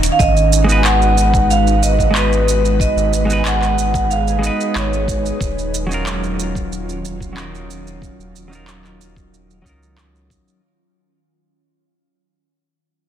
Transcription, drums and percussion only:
0.03 closed hi-hat, shaker
0.19 kick, shaker
0.37 shaker
0.53 shaker
0.69 shaker
0.84 clap, shaker
1.02 shaker
1.18 shaker
1.34 kick, shaker
1.51 shaker
1.67 shaker
1.83 shaker
1.99 kick, shaker
2.15 clap, shaker
2.33 shaker
2.48 shaker
2.65 shaker
2.80 kick, shaker
2.98 shaker
3.13 shaker
3.30 shaker
3.45 clap, shaker
3.62 clap, shaker
3.79 shaker
3.94 kick, shaker
4.11 shaker
4.28 shaker
4.44 shaker
4.61 shaker
4.76 clap, shaker
4.93 shaker
5.08 kick, shaker
5.26 shaker
5.41 kick, shaker
5.58 shaker
5.74 shaker
5.91 shaker
6.06 clap, shaker
6.24 shaker
6.40 shaker
6.55 kick, shaker
6.72 shaker
6.89 shaker
7.05 shaker
7.21 kick, shaker
7.37 clap, shaker
7.55 shaker
7.71 shaker
7.87 shaker
8.02 kick, shaker
8.20 shaker
8.36 shaker
8.53 shaker
8.67 clap, shaker
8.84 clap, shaker
9.01 shaker
9.16 kick, shaker
9.34 shaker
9.50 shaker
9.65 kick, shaker
9.83 shaker
9.98 clap, shaker
10.15 shaker
10.30 kick, shaker
10.48 shaker

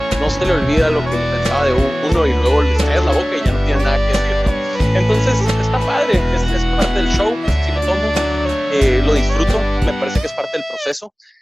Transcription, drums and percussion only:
0.11 snare, closed hi-hat
0.44 closed hi-hat
0.77 kick, closed hi-hat
1.11 closed hi-hat
1.44 snare, closed hi-hat
1.78 kick, closed hi-hat
2.12 kick, closed hi-hat
2.45 closed hi-hat
2.78 snare, closed hi-hat
3.12 closed hi-hat
3.45 kick, closed hi-hat
3.79 closed hi-hat
4.13 snare, closed hi-hat
4.46 kick, snare, closed hi-hat
4.80 kick, closed hi-hat
5.14 closed hi-hat
5.48 snare, closed hi-hat
5.81 closed hi-hat
6.14 kick, closed hi-hat
6.48 closed hi-hat
6.81 snare, closed hi-hat
7.14 kick, closed hi-hat
7.48 kick, closed hi-hat
7.82 closed hi-hat
8.15 snare, closed hi-hat
8.49 closed hi-hat
8.81 kick, closed hi-hat
9.15 closed hi-hat
9.49 kick, snare, closed hi-hat
9.81 kick, closed hi-hat
10.15 kick, crash

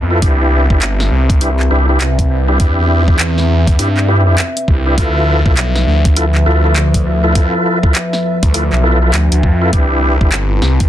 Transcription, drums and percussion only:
0.22 kick, closed hi-hat
0.70 kick
0.82 clap, closed hi-hat
1.00 snare
1.30 kick, closed hi-hat
1.41 closed hi-hat
1.60 clap
2.01 clap, closed hi-hat
2.19 kick, closed hi-hat
2.60 kick, closed hi-hat
3.08 kick
3.19 clap, closed hi-hat
3.38 snare
3.67 kick, closed hi-hat
3.79 closed hi-hat
3.97 clap
4.38 clap, closed hi-hat
4.57 closed hi-hat
4.68 kick
4.98 kick, closed hi-hat
5.46 kick
5.57 clap, closed hi-hat
5.76 snare
6.05 kick, closed hi-hat
6.16 closed hi-hat
6.35 clap
6.76 clap, closed hi-hat
6.94 kick, closed hi-hat
7.35 kick, closed hi-hat
7.83 kick
7.95 clap, closed hi-hat
8.13 snare
8.43 kick, closed hi-hat
8.54 closed hi-hat
8.73 clap
9.14 clap, closed hi-hat
9.32 closed hi-hat
9.43 kick
9.73 kick, closed hi-hat
10.21 kick
10.32 clap, closed hi-hat
10.62 snare
10.80 kick, closed hi-hat

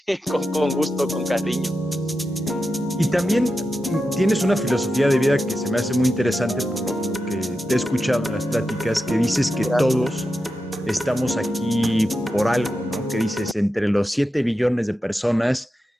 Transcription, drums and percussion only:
0.27 shaker
0.43 shaker
0.54 shaker
0.70 shaker
0.83 shaker
0.99 shaker
1.10 shaker
1.26 shaker
1.38 shaker
1.53 shaker
1.65 shaker
1.92 shaker
2.09 shaker
2.20 shaker
2.36 shaker
2.47 shaker
2.63 shaker
2.74 shaker
2.90 shaker
3.03 shaker
3.19 shaker
3.30 shaker
3.46 shaker
3.58 shaker
3.73 shaker
3.85 shaker
4.12 shaker
4.29 shaker
4.40 shaker
4.56 shaker
4.68 shaker
4.83 shaker
4.95 shaker
5.11 shaker
5.23 shaker
5.39 shaker
5.50 shaker
5.66 shaker
5.78 shaker
5.93 shaker
6.05 shaker
6.32 shaker
6.49 shaker
6.60 shaker
6.77 shaker
6.88 shaker
7.03 shaker
7.15 cross-stick, shaker
7.31 shaker
7.43 shaker
7.59 shaker
7.70 shaker
7.86 cross-stick, shaker
7.98 shaker
8.13 shaker
8.25 cross-stick, shaker
8.41 shaker
8.53 shaker
8.69 cross-stick, shaker
8.80 cross-stick, shaker
8.96 cross-stick, shaker
9.08 low conga, shaker
9.24 low bongo, shaker
9.35 cross-stick, shaker
9.51 shaker
9.63 high bongo, low conga, shaker
9.79 shaker
9.90 shaker
10.06 cross-stick, low bongo, shaker
10.18 low conga, shaker
10.33 shaker
10.45 cross-stick, high bongo, low bongo, shaker
10.73 high bongo, shaker
10.89 cross-stick, shaker
11.00 cross-stick, shaker
11.17 shaker
11.28 low conga, shaker
11.44 low bongo, shaker
11.55 shaker
11.71 shaker
11.83 high bongo, low conga, shaker
12.00 shaker
12.11 shaker
12.27 cross-stick, low bongo, shaker
12.38 low conga, shaker
12.54 shaker
12.65 cross-stick, high bongo, low bongo, shaker
12.93 high bongo, shaker
13.10 shaker
13.21 cross-stick, shaker
13.37 cross-stick, shaker

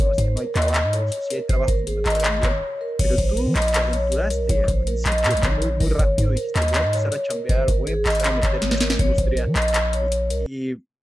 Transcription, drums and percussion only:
0.18 kick, closed hi-hat
0.37 closed hi-hat
0.56 clap, closed hi-hat
0.62 closed hi-hat
0.68 closed hi-hat
0.74 clap, closed hi-hat
0.93 closed hi-hat
1.12 closed hi-hat
1.30 closed hi-hat
1.49 kick, closed hi-hat
1.68 kick, closed hi-hat
1.87 closed hi-hat
2.06 clap, closed hi-hat
2.10 closed hi-hat
2.15 closed hi-hat
2.20 closed hi-hat
2.24 clap, closed hi-hat
2.43 kick, clap, closed hi-hat
2.99 kick, closed hi-hat, crash
3.18 kick, closed hi-hat
3.37 closed hi-hat
3.56 clap, closed hi-hat
3.62 closed hi-hat
3.68 closed hi-hat
3.74 clap, closed hi-hat
3.93 closed hi-hat
4.12 closed hi-hat
4.30 closed hi-hat
4.49 kick, closed hi-hat
4.68 kick, closed hi-hat
4.87 closed hi-hat
5.06 clap, closed hi-hat
5.12 closed hi-hat
5.18 closed hi-hat
5.24 clap, closed hi-hat
5.31 closed hi-hat
5.37 closed hi-hat
5.43 kick, clap, closed hi-hat
5.62 closed hi-hat
5.80 kick, open hi-hat
5.99 kick, closed hi-hat
6.18 kick, closed hi-hat
6.37 closed hi-hat
6.56 clap, closed hi-hat
6.62 closed hi-hat
6.68 closed hi-hat
6.74 clap, closed hi-hat
6.93 closed hi-hat
7.12 closed hi-hat
7.30 closed hi-hat
7.49 kick, closed hi-hat
7.68 kick, closed hi-hat
7.87 closed hi-hat
8.06 clap, closed hi-hat
8.10 closed hi-hat
8.15 closed hi-hat
8.20 closed hi-hat
8.24 clap, closed hi-hat
8.43 kick, clap, closed hi-hat
8.62 snare, closed hi-hat
8.71 snare
8.80 snare, closed hi-hat
8.90 snare
8.99 kick, closed hi-hat
9.18 kick, closed hi-hat
9.37 closed hi-hat
9.56 clap, closed hi-hat
9.62 closed hi-hat
9.68 closed hi-hat
9.74 clap, closed hi-hat
9.93 closed hi-hat
10.12 closed hi-hat
10.30 closed hi-hat

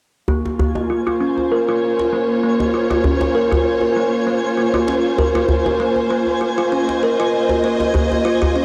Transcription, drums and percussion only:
0.28 djembe bass
0.45 djembe tone
0.59 djembe bass
0.75 djembe tone
1.07 djembe tone
1.38 djembe tone
1.99 djembe slap
2.60 djembe tone
2.91 djembe slap, djembe tone
3.04 djembe bass
3.21 djembe tone
3.52 djembe bass
3.81 djembe tone
4.74 djembe tone
4.88 djembe slap
5.18 djembe bass
5.35 djembe tone
5.49 djembe bass
5.66 djembe tone
5.96 djembe tone
6.26 djembe tone
6.89 djembe slap
7.49 djembe tone
7.80 djembe slap, djembe tone
7.95 djembe bass
8.12 djembe tone
8.42 djembe bass

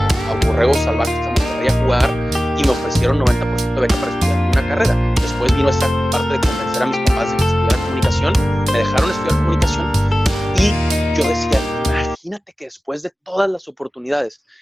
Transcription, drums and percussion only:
0.10 kick, snare, clap, closed hi-hat
0.42 kick, closed hi-hat, floor tom
0.73 closed hi-hat
1.05 closed hi-hat
1.37 kick, snare, clap, closed hi-hat
1.69 closed hi-hat
2.00 kick, closed hi-hat
2.32 closed hi-hat
2.64 kick, snare, clap, closed hi-hat
2.95 closed hi-hat, floor tom
3.27 kick, closed hi-hat
3.58 closed hi-hat
3.90 kick, snare, clap, closed hi-hat
4.21 closed hi-hat
4.53 kick, closed hi-hat
4.85 closed hi-hat
5.17 kick, snare, clap, closed hi-hat
5.49 kick, closed hi-hat, floor tom
5.81 closed hi-hat
6.12 closed hi-hat
6.43 kick, snare, clap, closed hi-hat
6.74 closed hi-hat
7.07 kick, closed hi-hat
7.39 closed hi-hat
7.70 kick, snare, clap, closed hi-hat
8.02 closed hi-hat, floor tom
8.35 kick, closed hi-hat
8.66 closed hi-hat
8.98 kick, snare, clap, closed hi-hat
9.29 closed hi-hat
9.62 kick, closed hi-hat
9.94 closed hi-hat
10.26 kick, snare, clap, closed hi-hat
10.58 kick, floor tom, crash
10.90 closed hi-hat
11.21 closed hi-hat
11.53 kick, snare, clap, closed hi-hat
11.85 closed hi-hat, floor tom

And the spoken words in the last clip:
a, Borregos Salvajes a Monterrey a jugar y me ofrecieron 90% de beca para estudiar una carrera. Después vino esa parte de convencer a mis papás de que estudiara comunicación, me dejaron estudiar comunicación y yo decía, imagínate que después de todas las oportunidades